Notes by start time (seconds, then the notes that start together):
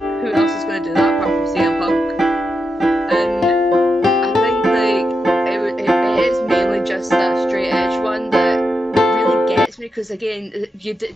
Already playing: D4 E4 G4 B4
0.33 D4 E4 G4 B4
0.37 E4
0.95 D4 E4 G4 B4
1.25 D4 E4 B4
1.56 D4 E4 G4 B4
1.88 D4 E4 B4
2.19 D4 E4 G4 B4
2.80 D4 E4 G4 B4
3.11 C4 F4 A4 C5
3.42 F4
3.71 C4 F4 C5
4.02 C4 F4 G4 A4 C5
4.35 A4
4.64 C4 F4 A4 C5
5.25 C4 F4 A4 C5
5.87 C4 F4 A4 C5
6.17 C4 F4 C5
6.48 C4 F4 A4 C5
7.10 C4 F4 A4 C5
7.71 C4 F4 A4 C5
8.32 C4 F4 A4 C5
8.94 C4 F4 A4 C5
9.25 C4 F4 C5
9.56 C4 F4 A4 C5